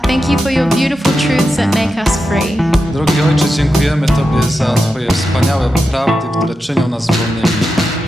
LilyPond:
<<
  \new Staff \with { instrumentName = "Clean electric guitar" } { \clef bass \time 6/8 \key e \minor \tempo 4. = 60 <e g b>8 <e g>8 <e g>8 <e g>8 <e g>8 <e g>8 | <e g b>8 <e g>8 <e g>8 <e g>8 <e g>8 <e g>8 | <a, e a>8 <a, e>8 <a, e>8 <a, e>8 <a, e>8 <a, e>8 | <a, e a>8 <a, e>8 <a, e>8 <a, e>8 <a, e>8 <a, e>8 | }
  \new Staff \with { instrumentName = "Picked electric bass" } { \clef bass \time 6/8 \key e \minor e,8 r16 e8 r16 d8. g,8 r16 | e,8 r16 e8 r16 d8. b,,8 r16 | a,,8 r16 a,8 r16 fis,8. c,8 r16 | r2. | }
  \new DrumStaff \with { instrumentName = "Drums" } \drummode { \time 6/8 <hh bd>8 hh8 hh8 <hh sn>8 hh8 hh8 | <hh bd>8 hh8 <hh bd>8 <hh sn>8 hh8 hh8 | <hh bd>8 hh8 hh8 <hh sn>8 hh8 hh8 | r4. sn8 sn16 sn16 sn8 | }
>>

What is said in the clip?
thank you for your beautiful truths that make us free. Drogi Ojcze, dziękujemy Tobie za Twoje wspaniałe prawdy, które czynią nas wolnymi.